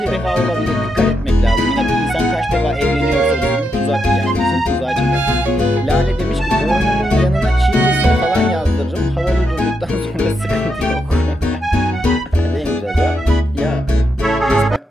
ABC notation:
X:1
M:4/4
L:1/16
Q:"Swing" 1/4=195
K:E
V:1 name="Accordion"
d2 d12 z2 | z2 b4 g4 f4 g2 | ^e2 e12 z2 | z2 g4 ^b2 ^a4 z2 g2- |
g6 z8 z2 | z2 a4 g4 f2 d2 e2 | f12- f2 z2 | z6 e4 d2 g2 z2 |
z6 e4 d2 =g2 z2 | z6 g4 f2 b2 z2 | z6 f4 e2 b2 z2 | z8 [EAce]2 [CGAc]4 [DABd]2 |]
V:2 name="Violin"
z16 | z16 | z6 ^A2 c2 =c2 ^c2 =c2- | =c z12 z3 |
z2 ^e4 c2 B2 G2 B4- | B z12 z3 | z4 d4 B2 G2 A2 B2 | z16 |
z16 | z16 | z16 | z16 |]
V:3 name="Steel-string acoustic guitar"
[B,,F,A,DF]2 z2 [B,,F,A,DF]2 [A,DF]2 [B,,F,A,DF]2 z2 [B,,F,A,DF]2 z2 | [E,G,B,DG]2 z2 [E,G,B,DG]2 [B,DG]2 [E,G,B,DG]2 z2 [E,G,B,DG]2 z2 | [^E,G,C^E^A]2 z2 [E,G,CEA]2 [CEA]2 [D,^A,C=GA]2 z2 [D,A,CGA]2 z2 | [G,^B,^EG]2 z2 [G,B,EG]2 [B,EG]2 [G,B,EG]2 z2 [G,B,EG]2 z2 |
[C,G,B,^EG]2 z2 [C,G,B,EG]2 [B,EG]2 [C,G,B,EG]2 z2 [C,G,B,EG]2 z2 | [C,E,A,CF]2 z2 [C,E,A,CF]2 [A,CF]2 [C,E,A,CF]2 z2 [C,E,A,CF]2 z2 | [B,,F,A,DF]2 z2 [B,,F,A,DF]2 [A,DF]2 [B,,F,A,DF]2 z2 [B,,F,A,DF]2 z2 | [E,G,B,DG]2 z2 [E,G,B,DG]2 z2 [E,G,B,DG]2 z2 [E,G,B,DG]2 z2 |
[E,G,CG^A]2 z2 [E,G,CGA]2 z2 [C,E,=A,C=G]2 z2 [C,E,A,CG]2 z2 | [D,F,B,DG]2 z2 [D,F,B,DG]2 z2 [D,F,B,DG]2 z2 [D,F,B,DG]2 z2 | [E,B,=DG]2 z2 [E,B,DG]2 z2 [E,B,DG]2 z2 [E,B,DG]2 z2 | [C,E,A,CG]2 z2 [C,E,A,CG]2 z2 [C,E,A,CG]2 z2 [C,E,A,CG]2 z2 |]
V:4 name="Upright bass" clef=bass
B,,,4 A,,,4 G,,,4 F,,,4 | E,,,4 G,,,4 B,,,4 A,,,4 | ^A,,,4 C,,4 D,,4 ^A,,4 | G,,4 =G,,4 ^E,,4 D,,4 |
C,,4 B,,,4 G,,,4 ^E,,,4 | F,,,4 G,,,4 A,,,4 C,,4 | B,,,4 C,,4 D,,2 z2 F,,4 | E,,4 C,,4 B,,,4 A,,,4 |
^A,,,4 G,,,4 =A,,,4 C,,4 | D,,4 E,,4 F,,4 D,,2 z2 | E,,4 F,,4 E,,4 =D,,4 | C,,4 B,,,4 A,,,4 G,,,4 |]